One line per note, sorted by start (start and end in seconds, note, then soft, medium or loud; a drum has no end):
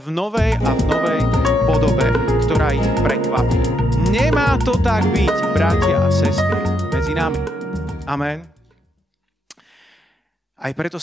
0.36 0.71 A#1 medium
0.36 4.69 C#3 medium
0.36 6.87 G#3 medium
0.36 4.69 A#3 medium
0.36 4.69 F4 medium
0.36 4.69 A#4 medium
0.36 9.11 A#4 medium
0.36 9.11 A#5 medium
0.36 kick loud
0.36 closed hi-hat medium
0.36 shaker soft
0.52 closed hi-hat soft
0.52 low woodblock medium
0.60 1.28 G#3 medium
0.60 1.29 C4 medium
0.60 1.30 C#4 medium
0.65 1.31 F4 medium
0.65 1.32 A#4 medium
0.65 shaker medium
0.79 0.87 G#1 medium
0.79 kick medium
0.79 closed hi-hat soft
0.79 high conga medium
0.79 shaker soft
0.91 1.48 D#5 medium
0.91 cross-stick medium
0.91 closed hi-hat medium
0.91 low woodblock medium
0.91 shaker soft
1.06 closed hi-hat soft
1.06 high conga medium
1.19 1.52 A#1 medium
1.19 shaker medium
1.31 1.53 G#3 medium
1.31 1.54 C4 medium
1.31 1.54 C#4 medium
1.31 1.55 F4 medium
1.31 1.55 A#4 medium
1.31 kick loud
1.31 closed hi-hat soft
1.31 low woodblock medium
1.31 shaker soft
1.45 2.02 C#5 loud
1.45 closed hi-hat medium
1.45 shaker soft
1.61 1.93 A#1 medium
1.73 low woodblock medium
1.73 shaker medium
1.87 closed hi-hat soft
1.87 high conga medium
1.87 low conga medium
1.87 shaker soft
2.00 2.19 A#1 medium
2.00 2.26 A#4 medium
2.00 closed hi-hat medium
2.00 shaker soft
2.13 2.35 G#3 medium
2.13 2.35 C4 medium
2.13 2.36 C#4 medium
2.13 2.36 F4 medium
2.13 2.37 A#4 medium
2.13 cross-stick medium
2.13 high conga medium
2.13 low woodblock medium
2.27 2.46 A#1 medium
2.27 3.33 G#4 medium
2.27 shaker medium
2.42 closed hi-hat soft
2.42 shaker soft
2.55 2.88 A#1 medium
2.55 kick loud
2.55 closed hi-hat medium
2.55 low woodblock medium
2.55 shaker soft
2.70 closed hi-hat soft
2.78 3.46 G#3 medium
2.78 3.47 C4 medium
2.78 3.48 C#4 medium
2.83 3.48 F4 medium
2.83 3.49 A#4 medium
2.83 shaker medium
2.97 3.05 G#1 medium
2.97 closed hi-hat soft
2.97 low woodblock medium
2.97 shaker soft
3.09 cross-stick medium
3.09 closed hi-hat medium
3.09 shaker soft
3.24 closed hi-hat soft
3.24 high conga medium
3.37 3.70 A#1 medium
3.37 low woodblock medium
3.37 shaker medium
3.49 3.71 G#3 medium
3.49 3.72 C4 medium
3.49 3.72 C#4 medium
3.49 3.73 F4 medium
3.49 3.73 A#4 medium
3.49 kick loud
3.49 closed hi-hat soft
3.49 shaker soft
3.64 closed hi-hat medium
3.64 shaker soft
3.79 4.11 A#1 loud
3.79 low woodblock medium
3.92 shaker medium
4.06 closed hi-hat soft
4.06 shaker soft
4.18 4.37 A#1 medium
4.18 closed hi-hat medium
4.18 low woodblock medium
4.18 shaker soft
4.31 4.53 G#3 medium
4.31 4.54 C4 medium
4.31 4.54 C#4 medium
4.31 4.54 F4 medium
4.31 4.55 A#4 medium
4.31 cross-stick medium
4.46 4.64 A#1 loud
4.46 kick loud
4.46 shaker medium
4.61 closed hi-hat soft
4.61 low woodblock medium
4.61 shaker soft
4.73 5.07 F#2 medium
4.73 9.06 C#3 medium
4.73 6.90 F#3 medium
4.73 9.06 A#3 medium
4.73 6.90 F4 medium
4.73 kick loud
4.73 closed hi-hat medium
4.73 shaker soft
4.88 closed hi-hat soft
4.97 5.64 F#3 medium
4.97 5.65 A#3 medium
4.97 5.66 C#4 medium
5.01 5.67 F4 medium
5.01 5.68 G#4 medium
5.01 low woodblock medium
5.01 shaker medium
5.15 5.24 C#2 medium
5.15 kick medium
5.15 closed hi-hat soft
5.15 high conga medium
5.15 shaker soft
5.28 5.84 D#5 loud
5.28 cross-stick medium
5.28 closed hi-hat soft
5.28 shaker soft
5.42 closed hi-hat soft
5.42 high conga medium
5.42 low woodblock medium
5.55 5.88 F#2 medium
5.55 shaker medium
5.68 5.90 F#3 medium
5.68 5.91 A#3 medium
5.68 5.91 C#4 medium
5.68 5.91 F4 medium
5.68 5.92 G#4 medium
5.68 kick loud
5.68 closed hi-hat soft
5.68 shaker soft
5.82 6.38 C#5 loud
5.82 closed hi-hat medium
5.82 low woodblock medium
5.82 shaker soft
5.97 6.30 F#2 loud
6.11 shaker medium
6.24 closed hi-hat soft
6.24 high conga medium
6.24 low conga medium
6.24 low woodblock medium
6.24 shaker soft
6.37 6.55 F#2 medium
6.37 6.94 D#5 loud
6.37 closed hi-hat medium
6.37 shaker soft
6.50 6.72 F#3 medium
6.50 6.72 A#3 medium
6.50 6.73 C#4 medium
6.50 6.73 F4 medium
6.50 cross-stick medium
6.50 high conga medium
6.54 6.74 G#4 medium
6.64 6.82 F#2 medium
6.64 low woodblock medium
6.64 shaker medium
6.79 closed hi-hat soft
6.79 shaker soft
6.91 7.25 D#2 medium
6.91 9.07 F#3 medium
6.91 9.07 D#4 medium
6.91 9.07 F#4 medium
6.91 8.51 A#4 medium
6.91 kick loud
6.91 closed hi-hat medium
6.91 shaker soft
7.07 closed hi-hat soft
7.07 low woodblock medium
7.15 7.83 F#3 medium
7.15 7.84 A#3 medium
7.15 7.84 C#4 medium
7.20 7.85 D#4 medium
7.20 7.86 A#4 medium
7.20 shaker medium
7.33 7.42 C#2 medium
7.33 closed hi-hat soft
7.33 shaker soft
7.47 cross-stick medium
7.47 closed hi-hat soft
7.47 low woodblock medium
7.47 shaker soft
7.61 closed hi-hat soft
7.61 high conga medium
7.73 8.07 D#2 medium
7.73 low conga medium
7.73 shaker medium
7.87 8.08 F#3 medium
7.87 8.09 A#3 medium
7.87 8.09 C#4 medium
7.87 8.10 D#4 medium
7.87 8.10 A#4 medium
7.87 kick loud
7.87 closed hi-hat soft
7.87 low woodblock medium
7.87 shaker soft
8.02 closed hi-hat medium
8.02 shaker soft
8.16 8.48 D#2 medium
8.29 low woodblock medium
8.29 shaker medium
8.44 closed hi-hat soft
8.44 shaker soft
8.56 8.83 A#1 medium
8.56 closed hi-hat medium
8.56 shaker soft
8.68 8.90 F#3 medium
8.68 8.90 A#3 medium
8.68 8.91 C#4 medium
8.68 8.91 D#4 medium
8.68 8.92 A#4 medium
8.68 cross-stick medium
8.68 closed hi-hat soft
8.68 low woodblock medium
8.83 9.01 D#2 medium
8.83 kick loud
8.83 shaker medium
8.97 closed hi-hat soft
8.97 low conga medium
8.97 shaker soft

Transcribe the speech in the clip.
v novej a v novej podobe, ktorá ich prekvapí. Nemá to tak byť, bratia a sestry, medzi nami. Amen. Aj preto